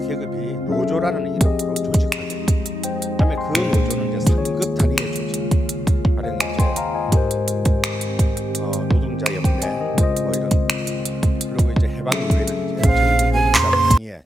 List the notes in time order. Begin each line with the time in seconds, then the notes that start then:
Already playing: C#2 C#3 G#3 C4 F4 C5 D#5
0.68 F#3 C#4 G#4 A4
0.72 E5
1.37 F3 C4
1.41 F2 F3 G#3 D#4 G4 G#4, kick, closed hi-hat
1.46 D#5
1.59 closed hi-hat
1.76 closed hi-hat
1.94 kick, closed hi-hat
2.12 finger snap, closed hi-hat
2.30 closed hi-hat
2.48 kick, closed hi-hat
2.66 closed hi-hat
2.83 C5 G5, closed hi-hat
3.02 closed hi-hat
3.19 D#5 G#5, kick
3.38 G5 C6
3.53 A#2 A#3 D4 G#4, finger snap, closed hi-hat
3.58 C5
3.73 kick, closed hi-hat
3.91 closed hi-hat
4.22 D#3 A#3
4.27 D#2 C#3 F4 G#4, kick, closed hi-hat
4.31 C5
4.38 C#5
4.45 closed hi-hat
4.62 closed hi-hat
4.79 kick, closed hi-hat
4.98 finger snap, closed hi-hat
5.16 closed hi-hat
5.34 closed hi-hat
5.51 kick, closed hi-hat
5.69 closed hi-hat
5.87 kick, closed hi-hat
6.05 kick
6.23 C5 F5
6.40 D#5 G#5, finger snap, closed hi-hat
6.59 G5 C6, kick, closed hi-hat
6.76 F5 A#5, closed hi-hat
6.95 D#5 G#5
7.08 G#2 G#3
7.12 G#2 D#3 C4 G4 A#4, kick, closed hi-hat
7.17 C5
7.31 closed hi-hat
7.48 closed hi-hat
7.65 kick, closed hi-hat
7.84 finger snap, closed hi-hat
8.01 closed hi-hat
8.19 kick, closed hi-hat
8.37 closed hi-hat
8.55 closed hi-hat
8.73 closed hi-hat
8.91 kick
9.26 finger snap, closed hi-hat
9.44 C5 G5, kick, closed hi-hat
9.62 D#5 G#5, closed hi-hat
9.81 A#4 D#5
9.94 C#2 C#3 G#3 F4, kick, closed hi-hat
9.98 F4 C5
10.03 D#5
10.16 closed hi-hat
10.34 closed hi-hat
10.51 kick, closed hi-hat
10.70 finger snap, closed hi-hat
10.87 closed hi-hat
11.05 closed hi-hat
11.23 kick, closed hi-hat
11.41 closed hi-hat
11.59 kick, closed hi-hat
11.76 kick
12.10 F#3 C#4 G#4 A4, finger snap, closed hi-hat
12.15 E5
12.30 kick, closed hi-hat
12.47 closed hi-hat
12.78 A#2 A#3 E5
12.83 A#1 C#3 F3 A#3 C#4 G#4 F5, kick, closed hi-hat
12.89 C5
13.19 closed hi-hat
13.33 G#5
13.55 F2 A#5 C6, clap, closed hi-hat
13.73 cross-stick
13.90 G#1 C6, kick, closed hi-hat